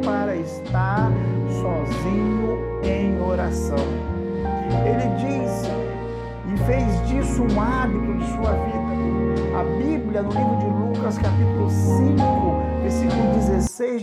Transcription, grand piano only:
0.00 0.93 D#3 soft
0.00 0.95 G3 soft
0.00 0.96 G#3 soft
0.00 0.99 C4 soft
0.00 0.94 C5 medium
0.00 0.94 D#5 soft
0.00 1.58 G#5 medium
0.95 2.80 D3 soft
0.95 2.83 F#3 soft
0.95 2.83 G#3 soft
0.95 2.83 C#4 medium
1.89 2.34 D4 soft
2.13 2.53 E4 soft
2.35 2.64 F#4 soft
2.58 2.91 G#4 soft
2.81 6.55 D3 soft
2.81 6.55 F3 soft
2.81 4.65 G3 soft
2.81 4.67 A#3 soft
4.45 4.70 G5 medium
4.67 6.54 G3 soft
4.67 6.55 A#3 soft
4.67 6.56 C4 soft
4.74 5.66 A#4 medium
4.74 5.38 D5 medium
4.74 5.37 F5 medium
5.39 5.63 D5 medium
5.67 6.54 G4 medium
5.67 6.54 A#4 medium
5.67 6.61 D#5 medium
6.60 8.40 G#4 medium
6.60 8.40 C#5 medium
6.60 7.48 F5 medium
7.19 8.42 C3 soft
7.19 8.42 C#3 soft
7.19 8.42 F3 soft
7.19 8.42 G#3 soft
7.56 8.18 D#5 medium
8.21 8.44 F5 medium
8.50 10.28 A#4 medium
8.50 10.28 C#5 medium
8.50 10.00 G5 medium
9.00 10.25 C#3 soft
9.00 10.27 F3 soft
9.07 10.29 G3 soft
9.07 10.31 A#3 medium
10.36 12.15 C5 medium
10.36 12.14 D#5 medium
10.36 11.94 G#5 medium
11.85 12.12 D#3 medium
11.85 12.12 G3 soft
11.85 12.12 A#3 soft
11.85 12.12 C4 medium
11.90 12.18 A#5 medium
12.20 13.11 C5 medium
12.20 13.67 D#5 medium
12.20 13.09 G#5 medium
13.08 13.10 F5 medium
13.12 13.67 A#4 medium
13.12 13.67 C5 medium
13.12 13.67 G5 medium

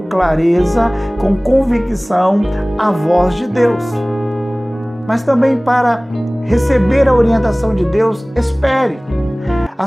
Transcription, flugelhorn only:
0.59 1.12 G#4 medium
1.17 1.30 G#4 medium
1.70 1.88 A#4 medium
2.44 3.50 G#4 medium
3.55 3.87 F4 loud
3.92 4.98 G#4 medium
5.40 5.58 A#4 medium
6.52 7.11 B4 loud
7.09 7.23 A#4 medium
7.26 7.85 B4 medium
7.84 7.97 C#5 medium
8.37 8.55 A#4 medium
9.48 9.67 F4 loud

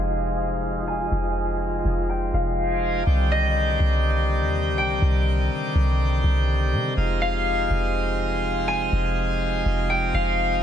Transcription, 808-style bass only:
0.00 1.08 F1 loud
1.11 1.82 F1 loud
1.85 2.32 F1 loud
2.33 3.04 F1 loud
3.07 3.77 C2 loud
3.80 4.42 C2 loud
4.41 4.73 D#2 medium
4.71 5.00 C2 loud
5.02 5.49 C2 loud
5.75 6.22 C2 loud
6.24 6.74 C2 loud
6.73 6.96 C3 loud
6.97 7.67 F1 loud
7.70 8.88 F1 loud
8.92 9.62 F1 loud
9.65 10.12 F1 loud
10.14 10.63 F1 loud

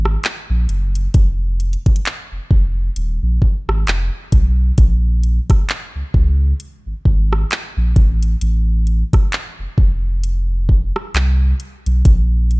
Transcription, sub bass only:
0.00 0.17 G#1 medium
0.50 0.66 A#1 loud
0.69 1.08 F#1 medium
1.14 1.76 F1 loud
2.32 2.39 F1 medium
2.51 2.90 F1 loud
2.96 3.19 D#1 loud
3.22 3.39 A#1 medium
3.68 3.84 G#1 medium
3.87 4.10 F1 medium
4.32 4.71 B1 medium
4.78 5.40 A#1 loud
5.95 6.03 C#2 soft
6.14 6.53 C#2 medium
6.86 6.94 G#1 soft
7.05 7.44 G#1 loud
7.77 7.93 A#1 loud
7.96 8.35 A1 loud
8.42 9.03 A1 loud
9.59 9.67 F1 medium
9.78 10.91 F1 medium
11.14 11.53 C2 loud
11.86 12.03 B1 loud
12.05 12.60 A#1 loud

